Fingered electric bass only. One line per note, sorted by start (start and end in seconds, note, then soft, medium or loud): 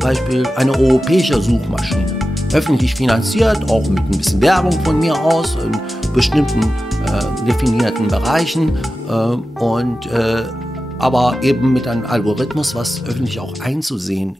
0.00 0.15 D2 medium
0.15 0.25 A1 medium
1.33 1.83 A1 medium
2.21 2.52 G1 medium
2.51 2.60 D2 medium
3.09 3.28 G2 medium
3.39 4.19 D2 medium
4.27 4.37 D2 medium
4.56 4.87 D2 medium
4.86 4.96 A1 medium
6.03 6.54 A1 medium
6.91 7.21 A1 medium
7.21 7.31 E1 medium
8.68 8.87 C2 medium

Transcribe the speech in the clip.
Beispiel eine europäische Suchmaschine? Öffentlich finanziert, auch mit ein bisschen Werbung von mir aus in bestimmten äh, definierten Bereichen äh, und äh, aber eben mit einem Algorithmus, was öffentlich auch einzusehen